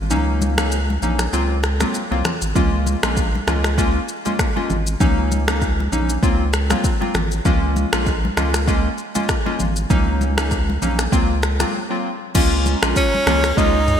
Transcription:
Already playing: sub bass G#1
0.10 sub bass C#2, synth keys F#3 A#3 C#4 D#4, low conga, shaker
0.42 high conga, shaker
0.58 synth keys F#3 A#3 C#4 D#4, finger snap, cross-stick, shaker
0.72 shaker
0.90 high conga
1.02 sub bass A#1, synth keys F#3 A#3 C#4 D#4, low conga, shaker
1.19 finger snap, cross-stick, shaker
1.33 sub bass C#2, synth keys F#3 A#3 C4 F4, shaker
1.63 finger snap, cross-stick, shaker
1.80 synth keys F#3 A#3 C4 F4, finger snap, cross-stick, high conga, shaker
1.94 shaker
2.11 sub bass C2, synth keys F#3 A#3 C4 F4, high conga
2.25 finger snap, cross-stick, low conga, shaker
2.42 sub bass G#1, shaker
2.55 sub bass C#2, synth keys G#3 A#3 C#4 F4, kick, low conga, shaker
2.87 high conga, shaker
3.03 sub bass A#1, synth keys G#3 A#3 C#4 F4, finger snap, cross-stick, shaker
3.17 kick, shaker
3.35 high conga
3.47 sub bass C#2, synth keys G#3 A#3 C#4 F4, finger snap, cross-stick, low conga, shaker
3.64 finger snap, cross-stick, shaker
3.78 synth keys G#3 A#3 C#4 F4, kick, shaker
4.08 shaker
4.25 synth keys G#3 A#3 C#4 F4, high conga, shaker
4.39 finger snap, kick, cross-stick, shaker
4.56 synth keys G#3 A#3 C#4 F4, high conga
4.70 sub bass G#1, low conga, shaker
4.87 shaker
5.00 sub bass C#2, synth keys F#3 A#3 C#4 D#4, kick, low conga, shaker
5.32 high conga, shaker
5.48 synth keys F#3 A#3 C#4 D#4, finger snap, cross-stick, shaker
5.62 kick, shaker
5.80 high conga
5.92 sub bass A#1, synth keys F#3 A#3 C#4 D#4, low conga, shaker
6.09 shaker
6.23 sub bass C#2, synth keys F#3 A#3 C4 F4, kick, shaker
6.53 finger snap, cross-stick, shaker
6.70 synth keys F#3 A#3 C4 F4, finger snap, cross-stick, high conga, shaker
6.84 kick, shaker
7.01 synth keys F#3 A#3 C4 F4, high conga
7.15 sub bass G#1, finger snap, cross-stick, low conga, shaker
7.31 shaker
7.45 sub bass C#2, synth keys G#3 A#3 C#4 F4, kick, low conga, shaker
7.76 high conga, shaker
7.93 sub bass A#1, synth keys G#3 A#3 C#4 F4, finger snap, cross-stick, shaker
8.06 kick, shaker
8.25 high conga
8.37 sub bass C#2, synth keys G#3 A#3 C#4 F4, finger snap, cross-stick, low conga, shaker
8.54 finger snap, cross-stick, shaker
8.67 synth keys G#3 A#3 C#4 F4, kick, shaker
8.98 shaker
9.15 synth keys G#3 A#3 C#4 F4, high conga, shaker
9.29 finger snap, kick, cross-stick, shaker
9.45 synth keys G#3 A#3 C#4 F4, high conga
9.60 sub bass G#1, low conga, shaker
9.76 shaker
9.90 sub bass C#2, synth keys F#3 A#3 C#4 D#4, kick, low conga, shaker
10.21 high conga, shaker
10.37 synth keys F#3 A#3 C#4 D#4, finger snap, cross-stick, shaker
10.51 kick, shaker
10.70 high conga
10.82 sub bass A#1, synth keys F#3 A#3 C#4 D#4, low conga, shaker
10.99 finger snap, cross-stick, shaker
11.12 sub bass C#2, synth keys F#3 A#3 C4 F4, kick, shaker
11.43 finger snap, cross-stick, shaker
11.59 synth keys F#3 A#3 C4 F4, finger snap, cross-stick, high conga, shaker
11.90 synth keys F#3 A#3 C4 F4
12.34 sub bass C#2, synth keys G#3 A#3 C#4 F4, analog synth pad F4 C#5 A#5, kick, crash, low conga, shaker
12.66 high conga, shaker
12.82 sub bass A#1, synth keys G#3 A#3 C#4 F4, finger snap, cross-stick, shaker
12.96 tenor saxophone C#4, kick, shaker
13.15 high conga
13.27 sub bass C#2, synth keys G#3 A#3 C#4 F4, analog synth pad G#4, finger snap, cross-stick, low conga, shaker
13.44 finger snap, cross-stick, shaker
13.57 sub bass C#2, synth keys G#3 A#3 C#4 F4, tenor saxophone D#4, kick, shaker
13.88 mid tom, shaker

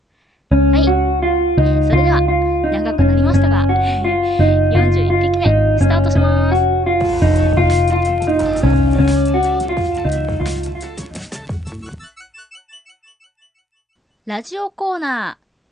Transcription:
0.51 picked electric bass C#2, clean electric guitar C#4
0.87 clean electric guitar F#4
1.22 clean electric guitar F4
1.58 picked electric bass C#2, clean electric guitar D#4
1.93 picked electric bass C#2, clean electric guitar F4
2.28 clean electric guitar F4
2.64 clean electric guitar D#4
2.99 picked electric bass F1, clean electric guitar C#4
3.34 picked electric bass F#1, clean electric guitar C#4
3.69 clean electric guitar F#4
4.04 clean electric guitar F4
4.39 picked electric bass F#1, clean electric guitar D#4
4.75 picked electric bass F#1, clean electric guitar F4
5.10 clean electric guitar F4
5.45 picked electric bass G#1, clean electric guitar D#4
5.81 picked electric bass F#1, clean electric guitar C#4
6.16 picked electric bass F1, clean electric guitar C#4
6.51 clean electric guitar F#4
6.86 clean electric guitar F4
7.22 picked electric bass F1, clean electric guitar D#4
7.57 picked electric bass F1, clean electric guitar F4
7.92 clean electric guitar F4
8.28 clean electric guitar D#4
8.63 picked electric bass C2, clean electric guitar C#4
8.98 picked electric bass C#2, clean electric guitar C#4
9.34 clean electric guitar F#4
9.69 clean electric guitar F4
10.04 picked electric bass C#2, clean electric guitar D#4
10.40 picked electric bass C#2, clean electric guitar F4
10.75 clean electric guitar F4
11.10 picked electric bass D#2, clean electric guitar D#4
11.46 picked electric bass C2, clean electric guitar C#4

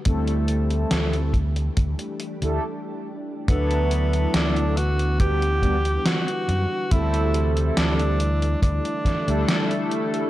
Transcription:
Already playing: string machine G3
0.04 fingered electric bass D2, string machine E3 A3 C4 G4, analog polysynth G3 A3 C4 E4 A4, kick, closed hi-hat
0.28 closed hi-hat
0.48 closed hi-hat
0.70 closed hi-hat
0.91 fingered electric bass D2, snare, closed hi-hat
1.13 closed hi-hat
1.34 string machine D4 G4, kick, closed hi-hat
1.56 closed hi-hat
1.77 fingered electric bass D2, kick, closed hi-hat
1.99 closed hi-hat
2.20 closed hi-hat
2.41 fingered electric bass D2, analog polysynth G3 A3 D4 E4 A4, closed hi-hat
3.47 fingered electric bass D2, string machine D3 E3 A3 B3 E4, analog polysynth F#3 B3 D4 E4 A4, tenor saxophone B3, kick, closed hi-hat
3.71 closed hi-hat
3.91 closed hi-hat
4.13 closed hi-hat
4.34 fingered electric bass D2, tenor saxophone D4, snare, closed hi-hat
4.56 closed hi-hat
4.77 string machine G3 F#5, tenor saxophone F#4, closed hi-hat
4.99 closed hi-hat
5.19 analog polysynth G3 B3 D4 F#4 B4, tenor saxophone G4, kick, closed hi-hat
5.42 closed hi-hat
5.62 analog polysynth G3 B3 D4 F#4 D5, kick, closed hi-hat
5.85 closed hi-hat
6.06 tenor saxophone F#4, snare, closed hi-hat
6.28 closed hi-hat
6.48 fingered electric bass F#2, closed hi-hat
6.90 fingered electric bass D2, string machine C3 E3 A3 E4, analog polysynth G3 A3 C4 E4 A4, tenor saxophone E4, kick, closed hi-hat
7.14 closed hi-hat
7.34 closed hi-hat
7.57 closed hi-hat
7.77 fingered electric bass D2, tenor saxophone D4, snare, closed hi-hat
7.99 closed hi-hat
8.20 string machine D3 A3, closed hi-hat
8.42 closed hi-hat
8.62 fingered electric bass D2, tenor saxophone D4, kick, closed hi-hat
8.85 closed hi-hat
9.05 kick, snare, closed hi-hat
9.26 fingered electric bass D2, analog polysynth G3 A3 D4 E4 A4, closed hi-hat
9.48 snare, closed hi-hat
9.71 closed hi-hat
9.91 closed hi-hat
10.14 closed hi-hat

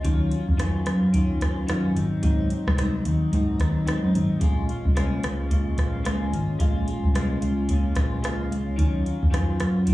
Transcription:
0.03 picked electric bass D#2, clean electric guitar D#3 F#3 C#4 F4, kick, closed hi-hat
0.31 clean electric guitar F#3 C#4 F4, closed hi-hat
0.48 picked electric bass F2, kick
0.58 clean electric guitar D#3 F#3 C#4 F4, cross-stick, closed hi-hat
0.85 picked electric bass F#2, clean electric guitar F#3 C#4 F4, cross-stick, closed hi-hat
1.13 clean electric guitar D#3 F#3 C#4 F4, kick, closed hi-hat
1.41 picked electric bass D#2, clean electric guitar F#3 C#4 F4, kick, cross-stick, closed hi-hat
1.67 picked electric bass F#2, clean electric guitar D#3 F#3 C#4 F4, cross-stick, closed hi-hat
1.95 picked electric bass G#1, clean electric guitar F#3 C4 D#4, closed hi-hat
2.23 clean electric guitar G#2 F#3 C4 D#4, kick, closed hi-hat
2.49 clean electric guitar F#3 C4 D#4, closed hi-hat
2.67 picked electric bass C2, kick, cross-stick
2.76 clean electric guitar G#2 F#3 C4 D#4, cross-stick, closed hi-hat
3.05 picked electric bass D#2, clean electric guitar F#3 C4 D#4, closed hi-hat
3.32 clean electric guitar G#2 F#3 C4 D#4, picked electric bass G#2, kick, closed hi-hat
3.58 picked electric bass D#2, clean electric guitar F#3 C4 D#4, kick, cross-stick, closed hi-hat
3.85 clean electric guitar G#2 F#3 C4 D#4, cross-stick, closed hi-hat
4.04 picked electric bass F#2
4.13 picked electric bass G#1, clean electric guitar F#3 C4 D#4, closed hi-hat
4.40 picked electric bass A#1, clean electric guitar A#2 G#3 C#4 F4, kick, closed hi-hat
4.67 clean electric guitar G#3 C#4 F4, closed hi-hat
4.85 picked electric bass C2, kick
4.95 clean electric guitar A#2 G#3 C#4 F4, cross-stick, closed hi-hat
5.23 picked electric bass C#2, clean electric guitar G#3 C#4 F4, cross-stick, closed hi-hat
5.49 clean electric guitar A#2 G#3 C#4 F4, kick, closed hi-hat
5.77 picked electric bass A#1, clean electric guitar G#3 C#4 F4, kick, cross-stick, closed hi-hat
6.03 picked electric bass C#2, clean electric guitar A#2 G#3 C#4 F4, cross-stick, closed hi-hat
6.31 picked electric bass G#1, clean electric guitar G#3 C#4 F4, closed hi-hat
6.59 picked electric bass A#1, clean electric guitar A#2 G#3 C#4 F4, kick, closed hi-hat
6.85 clean electric guitar G#3 C#4 F4, closed hi-hat
7.04 picked electric bass C2, kick
7.14 clean electric guitar A#2 G#3 C#4 F4, cross-stick, closed hi-hat
7.41 picked electric bass C#2, clean electric guitar G#3 C#4 F4, closed hi-hat
7.68 clean electric guitar A#2 G#3 C#4 F4, kick, closed hi-hat
7.95 picked electric bass A#1, clean electric guitar G#3 C#4 F4, kick, cross-stick, closed hi-hat
8.22 picked electric bass C#2, clean electric guitar A#2 G#3 C#4 F4, cross-stick, closed hi-hat
8.50 picked electric bass C#2, clean electric guitar C#4 F4, closed hi-hat
8.76 picked electric bass D#2, clean electric guitar D#3 F#3 C#4 F4, kick, closed hi-hat
9.04 clean electric guitar F#3 C#4 F4, closed hi-hat
9.22 picked electric bass F2, kick
9.30 clean electric guitar D#3 F#3 C#4 F4, cross-stick, closed hi-hat
9.58 picked electric bass F#2, clean electric guitar F#3 C#4 F4, cross-stick, closed hi-hat
9.86 clean electric guitar D#3 F#3 C#4 F4, kick, closed hi-hat

